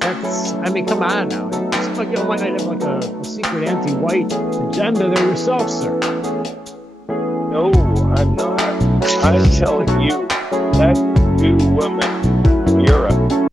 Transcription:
Already playing: A3 E4 F#4 B4
0.02 clap, closed hi-hat, cabasa
0.23 F#3 A3 C#4 E4 A4, cabasa
0.45 closed hi-hat
0.66 cabasa
0.87 F#3 A3 B3 D#4 A4, closed hi-hat, cabasa
1.09 cabasa
1.30 closed hi-hat
1.51 F#3 A3 B3 D#4 A4, cabasa
1.73 clap, closed hi-hat, cabasa
1.95 cabasa
2.15 F#3 A3 B3 D#4 B4, closed hi-hat
2.38 cabasa
2.59 closed hi-hat, cabasa
2.80 F#3 A3 B3 D#4 A4, cabasa
3.02 closed hi-hat
3.24 cabasa
3.44 clap, closed hi-hat, cabasa
3.66 F#3 A3 B3 D#4 A4, cabasa
3.88 closed hi-hat
4.09 cabasa
4.30 E3 A3 B3 C#4 G#4 B4 G#5, closed hi-hat, cabasa
4.52 cabasa
4.73 closed hi-hat
4.94 E3 A3 B3 C#4 G#4, cabasa
5.16 clap, closed hi-hat, cabasa
5.38 cabasa
5.58 E3 A3 B3 C#4 A4, closed hi-hat
5.81 cabasa
6.02 clap, closed hi-hat, cabasa
6.23 E3 A3 B3 C#4 G#4, cabasa
6.45 closed hi-hat
6.66 cabasa
7.08 E3 A3 B3 C#4 G#4
7.73 F#1 F#3 A3 C#4 E4 F#4 A4 C#5 E5 F#5, kick, closed hi-hat, cabasa
7.96 cabasa
8.16 closed hi-hat
8.37 F#3 A3 C#4 E4 A4, cabasa
8.59 clap, closed hi-hat, cabasa
8.81 B1, cabasa
9.01 F#3 A3 C#4 E4 B4, closed hi-hat
9.24 F#2, cabasa
9.45 C#2, kick, closed hi-hat, cabasa
9.66 F#3 A3 C#4 E4 A4, cabasa
9.87 B1 F#3 A3 C#4 E4 F#4 A4, closed hi-hat
10.09 F#4, cabasa
10.30 clap, closed hi-hat, cabasa
10.51 F#3 A3 C#4 E4 G#4, cabasa
10.73 C#2, closed hi-hat
10.95 cabasa
11.15 F#1 F#3 A3 C#4 E4 A4, kick, closed hi-hat, cabasa
11.38 cabasa
11.59 closed hi-hat
11.80 F#3 A3 C#4 E4 A4, cabasa
12.01 clap, closed hi-hat, cabasa
12.23 B1, cabasa
12.44 F#3 A3 C#4 E4 B4, kick, closed hi-hat
12.66 F#2 E4, cabasa
12.88 kick, clap, closed hi-hat, cabasa
13.09 B1 F#3 A3 C#4 E4 A4, cabasa
13.30 F#3 A3 C#4 E4 A4, closed hi-hat

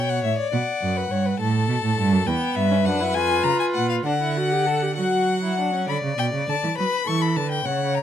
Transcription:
Already playing: B2 C#5 G5
0.09 F#5
0.24 A2 E5
0.38 D5
0.53 B2 D5 F#5
0.82 F#2
0.97 B4
1.11 G2 C#5
1.26 B4
1.40 A2 A4 A5
1.69 B2
1.83 A2
1.98 G2
2.12 F#2
2.27 E2 B3 B4 G5
2.55 G2 E5
2.71 C#4
2.85 F#2 D4 F#5
3.00 E4
3.14 F2 F4 G#5
3.44 C#3 A#5
3.59 G#5
3.74 A#2 F#5
3.89 F5
4.05 D3 D4 F#5
4.21 E4
4.36 F#4
4.52 G4
4.67 A4
4.82 G4
4.97 F#3 F#4 F#5
5.44 E4
5.59 D4
5.74 C#4
5.89 D3 D5 B5
6.04 C#3
6.18 B2 G5
6.34 C#3
6.48 D3 A5
6.63 E3
6.78 F#3 B4 B5
7.07 E3 A4 C#6
7.21 B5
7.36 D3 B4 A5
7.51 G5
7.65 C#3 C#5 F#5
7.95 A#5

